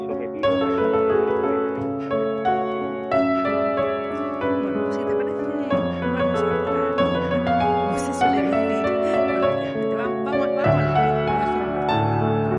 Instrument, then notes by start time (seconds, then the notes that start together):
upright piano
Already playing: C#3 A3 C#4 F#4 F#5
0.11 C#4
0.43 F#2 C#5
0.61 A4
0.78 A3 B4
0.93 A4
1.10 F#4 G#4
1.27 B4
1.43 C#4 A4
1.78 C#3
2.11 A3 C#5
2.45 F#4 F#5
2.81 C#4
3.12 F#2 E5
3.45 G#3 D5
3.77 G#4 C#5
4.10 D4
4.41 F#2 B4
4.75 G#3
5.07 G#4
5.39 D4
5.70 F2 C#5
6.02 B3 B4
6.19 C#5
6.34 G#4 A4
6.51 B4
6.67 C#4 A4
6.98 F2 C#5
7.15 B4
7.31 B3 C#5
7.47 F5
7.60 G#4 G#5
7.93 C#4
8.21 F#2 F#5
8.37 D5
8.53 A3 E5
8.84 F#4 D5
9.14 C#4 E5
9.28 D5
9.42 C#3 C#5
9.75 A3
10.04 F#4
10.33 C#4 D5
10.64 D2 E5
10.95 A3 F#5
11.27 F#4 G#5
11.61 D4
11.89 A2 A5
12.21 A3
12.51 F#4